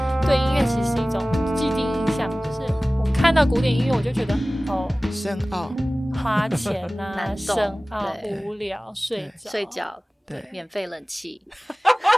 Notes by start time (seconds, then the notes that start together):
Already playing: C#2 C4
0.09 closed hi-hat, shaker
0.20 C#3 G#3 A#3 C4 F#4, kick, closed hi-hat, shaker
0.46 closed hi-hat, high conga, shaker
0.58 A#1 A#3, snare, closed hi-hat, shaker
0.83 shaker
0.96 A3, closed hi-hat, low conga, shaker
1.20 closed hi-hat, shaker
1.31 F1 F3 F#3 C4 D#4, kick, closed hi-hat, shaker
1.39 A3
1.56 closed hi-hat, shaker
1.70 closed hi-hat, high conga, shaker
1.94 closed hi-hat, shaker
2.06 A1, snare, closed hi-hat, low conga, shaker
2.30 closed hi-hat, shaker
2.44 closed hi-hat, low conga, shaker
2.68 kick, closed hi-hat, shaker
2.82 C2, closed hi-hat, shaker
3.05 snare, closed hi-hat, high conga, shaker
3.17 F3 A3 C4 D#4, kick, closed hi-hat, high conga, shaker
3.42 kick, closed hi-hat, high conga, shaker
3.55 B1, snare, closed hi-hat, shaker
3.79 snare, closed hi-hat, shaker
3.93 snare, closed hi-hat, low conga, shaker
4.16 snare, closed hi-hat, high conga, shaker
4.28 A#1 G#3 C4 C#4 D#4, kick, closed hi-hat, crash
4.67 closed hi-hat
4.90 kick, closed hi-hat
5.02 F2 G#3 G#4, snare, closed hi-hat
5.39 kick, closed hi-hat
5.63 closed hi-hat
5.70 B3
5.76 D#2 C3 C4, kick, closed hi-hat
6.14 kick, closed hi-hat
6.39 muted upright bass stroke, closed hi-hat
6.50 F2 A#2 A#3, snare, closed hi-hat
6.76 closed hi-hat
6.87 G#3 G#4, closed hi-hat
7.12 muted upright bass stroke, closed hi-hat
7.26 C#2 F3 B3 D#4, kick, closed hi-hat
7.64 closed hi-hat
7.87 closed hi-hat
8.00 G#1, snare, closed hi-hat
8.37 closed hi-hat
8.60 kick, closed hi-hat
8.73 B1, closed hi-hat
8.99 snare
9.12 closed hi-hat
9.35 kick, closed hi-hat
9.48 A#1, snare, closed hi-hat
9.73 snare, closed hi-hat
9.85 D2, snare, closed hi-hat
10.10 snare, closed hi-hat